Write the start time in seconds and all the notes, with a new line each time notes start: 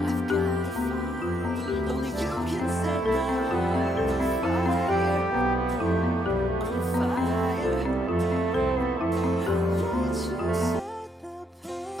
Already playing: F2 B3 F4 G4
0.07 B3
0.30 F2 E4 G4
0.76 D2 B3
1.22 F2 F4
1.45 B3
1.68 D2 G4
2.13 D2 D4
2.37 E2 B3
2.58 F2 F3 A3 C4 A4
2.83 E4
3.05 C2 E4 A4
3.29 C4
3.51 F2 G3 B3 F4
3.73 A3 C4
3.96 C2 C4 A4
4.19 C4 E4
4.42 F2 F3 E4 A4
4.66 C4 F4
4.87 F2 G3 B3 D4 G4
5.32 B1 B3
5.79 F2 A3 E4
6.03 B3
6.25 B1 G3 G4
6.48 A3
6.72 F2 B3
6.94 B3
7.17 F2 F3 A3 C4 E4 A4
7.63 C2 F3 A4
7.84 G3 C4
8.08 F2 A3 F4
8.32 C4
8.54 C2 C4 A4
8.77 B3 C4
9.00 F2 A3 E4
9.24 C4
9.46 F2 G3 B3 F4 G4
9.93 D2 F3 B3
10.38 F2 A3 F4
10.62 B3